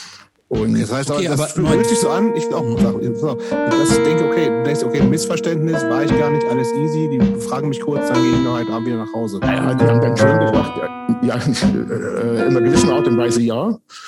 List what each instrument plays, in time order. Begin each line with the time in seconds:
0.55 kick
1.66 steel-string acoustic guitar C3 A#3, kick
2.77 steel-string acoustic guitar G3, kick
3.51 steel-string acoustic guitar D4
3.71 steel-string acoustic guitar E4
3.88 steel-string acoustic guitar C3 A#3, kick
4.99 steel-string acoustic guitar G3, kick
5.73 steel-string acoustic guitar E4
6.09 steel-string acoustic guitar C3 A#3, kick
7.20 steel-string acoustic guitar G3, kick
7.96 steel-string acoustic guitar D4
8.14 steel-string acoustic guitar E4
8.32 steel-string acoustic guitar C3, kick
9.42 steel-string acoustic guitar C3, kick
9.79 steel-string acoustic guitar A#2
10.18 steel-string acoustic guitar A2
10.53 steel-string acoustic guitar G2 B3, kick
11.62 steel-string acoustic guitar G3, kick
12.39 steel-string acoustic guitar F4
12.74 steel-string acoustic guitar G2 B3, kick